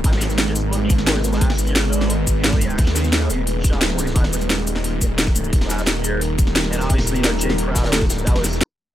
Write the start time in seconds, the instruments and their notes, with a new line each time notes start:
Already playing: ambient pad G#3 D#4 A#4 B4
0.04 detuned saw bass G#1, kick, closed hi-hat
0.13 snare
0.21 snare, closed hi-hat, cabasa
0.30 snare, cabasa
0.38 snare, closed hi-hat
0.56 closed hi-hat, cabasa
0.73 closed hi-hat
0.90 kick, closed hi-hat, cabasa
0.98 snare
1.07 snare, closed hi-hat, cabasa
1.16 snare
1.24 snare, closed hi-hat, cabasa
1.33 snare, cabasa
1.41 detuned saw bass G#1, ambient pad G#4, kick, closed hi-hat
1.50 snare
1.58 closed hi-hat, open hi-hat, cabasa
1.67 closed hi-hat, cabasa
1.75 snare, closed hi-hat
1.93 closed hi-hat, cabasa
2.01 snare
2.10 closed hi-hat
2.27 detuned saw bass G#1, kick, closed hi-hat, cabasa
2.44 snare, closed hi-hat, cabasa
2.52 kick, snare
2.61 closed hi-hat, cabasa
2.70 cabasa
2.78 detuned saw bass D#2, kick, closed hi-hat
2.87 snare
2.96 snare, closed hi-hat, cabasa
3.04 snare, cabasa
3.12 snare, closed hi-hat
3.30 detuned saw bass D#1, closed hi-hat, cabasa
3.47 closed hi-hat
3.64 kick, closed hi-hat, cabasa
3.72 snare
3.81 snare, closed hi-hat, cabasa
3.90 snare
3.98 snare, closed hi-hat, cabasa
4.07 snare, cabasa
4.16 detuned saw bass D#1, ambient pad G4 A#4, kick, closed hi-hat
4.24 snare
4.33 closed hi-hat, open hi-hat, cabasa
4.41 closed hi-hat, cabasa
4.50 snare, closed hi-hat
4.67 closed hi-hat, cabasa
4.76 snare
4.84 closed hi-hat
5.01 detuned saw bass D#1, kick, closed hi-hat, cabasa
5.18 snare, closed hi-hat, cabasa
5.27 kick, snare
5.35 closed hi-hat, cabasa
5.44 cabasa
5.53 detuned saw bass D#1, kick, closed hi-hat
5.61 snare
5.70 snare, closed hi-hat, cabasa
5.78 snare, cabasa
5.86 snare, closed hi-hat
6.04 closed hi-hat, cabasa
6.21 closed hi-hat
6.38 kick, closed hi-hat, cabasa
6.47 snare
6.56 snare, closed hi-hat, cabasa
6.64 snare
6.72 snare, closed hi-hat, cabasa
6.80 snare, cabasa
6.89 detuned saw bass D#1, kick, closed hi-hat
6.98 snare
7.07 closed hi-hat, open hi-hat, cabasa
7.15 closed hi-hat, cabasa
7.24 snare, closed hi-hat
7.41 closed hi-hat, cabasa
7.50 snare
7.58 closed hi-hat
7.75 detuned saw bass D#1, kick, snare, closed hi-hat, cabasa
7.84 snare, closed hi-hat
7.93 snare, closed hi-hat, cabasa
8.01 kick, snare
8.09 snare, closed hi-hat, cabasa
8.19 cabasa
8.26 detuned saw bass E1, kick, closed hi-hat
8.36 snare
8.44 snare, closed hi-hat, cabasa
8.53 snare, cabasa